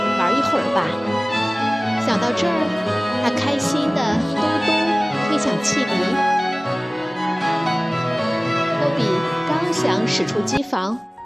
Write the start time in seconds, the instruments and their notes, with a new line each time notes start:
Already playing: violin section B4, violin E5
0.04 harpsichord G#2, cello section G#2, viola section B3, violin section G#4
0.30 cello section G#2, harpsichord G#2, viola section G#3, violin section E4
0.55 harpsichord G#2 B3 E4 B4, cello section G#2, viola section B3, violin section G#4 A4, violin C#5
0.81 cello section G#2, harpsichord G#2, viola section G#3, violin section E4 G#4, violin B4
1.06 cello section G#2, harpsichord G#2, viola section B3, violin section G#4 G#5, violin B5
1.32 cello section A2, harpsichord A2 C#4 E4 A4, viola section A3, violin section E4 E5, violin A5
1.57 cello section A2, harpsichord A2, viola section C#4, violin section A4 E5, violin G#5
1.83 cello section A2, harpsichord A2, viola section A3, violin section E4 D#5, violin F#5
1.96 violin section C#5, violin E5
2.08 cello section F#2, harpsichord F#2 A3 D#4 A4, viola section F#3, violin section D#4 A4, violin D#5
2.34 harpsichord F#2, cello section F#2, viola section A3, violin section F#4 A4, violin C#5
2.59 harpsichord F#2, cello section F#2, viola section F#3, violin section D#4 B4, violin D#5
2.84 cello section G#2, harpsichord G#2 G#3 B3 D#4 G#4, viola section G#3, violin section D#4 B4, violin D#5
3.10 cello section G#2, harpsichord G#2, viola section B3, violin section G#4
3.36 harpsichord G#2, cello section G#2, viola section G#3, violin section D#4
3.61 cello section E2, harpsichord E2 C#4 E4 G#4, viola section E3, violin section C#4
3.86 cello section E2, harpsichord E2, viola section G#3, violin section E4
4.11 cello section E2, harpsichord E2, viola section E3, violin section C#4
4.36 harpsichord G#2 G#3 B3 D#4 G#4, cello section G#2, viola section G#3, violin section D#4 G#5, violin B5
4.62 viola section G#3, violin section D#4 F#5, violin A5
4.87 viola section G#3, violin section D#4 E5, violin G#5
5.00 violin section D#5, violin F#5
5.12 cello section C#3, harpsichord C#3 B3 C#4 G#4, viola section G#3, violin section C#4 C#5, violin E5
5.37 viola section G#3, violin section C#4 B4, violin D#5
5.62 viola section G#3, violin section C#4 C#5, violin E5
5.88 cello section F#2, harpsichord F#2 A3 C#4 F#4, viola section F#3, violin section C#4 F#5, violin A5
6.13 viola section F#3, violin section C#4 E5, violin G#5
6.38 viola section F#3, violin section C#4 D#5, violin F#5
6.52 violin section C#5, violin E5
6.63 cello section B2, harpsichord B2 D#4 F#4, viola section F#3, violin section D#4 A4, violin C#5
6.89 viola section F#3, violin section D#4 G#4, violin B4
7.15 viola section F#3, violin section D#4 G#5, violin B5
7.40 cello section C#3, harpsichord C#3 G#3 C#4 E4, viola section E3, violin section E4 E5, violin G#5
7.66 cello section A2, harpsichord A2, violin section D#5, violin F#5
7.91 cello section B2, harpsichord B2, violin section C#5, violin E5
8.05 violin section B4, violin D#5
8.17 cello section A2, harpsichord A2 A3 C#4 E4, viola section E3, violin section E4 A4, violin C#5
8.43 cello section B2, harpsichord B2, violin section C#5, violin E5
8.69 cello section C#3, harpsichord C#3, violin section B4, violin D#5
8.83 violin section A4, violin C#5
8.95 cello section B2, harpsichord B2 E4, viola section E3, violin section E4 F#4, violin B4
9.22 cello section D#3, harpsichord D#3
9.48 cello section C#3, harpsichord C#3
9.74 harpsichord B2 D#4 F#4, cello section B2, viola section F#3, violin section D#4
10.01 cello section C#3, harpsichord C#3
10.27 cello section A2, harpsichord A2
10.53 double bass section E1, harpsichord E2, cello section E2, viola section G#3, violin section G#4 G#5, violin G#5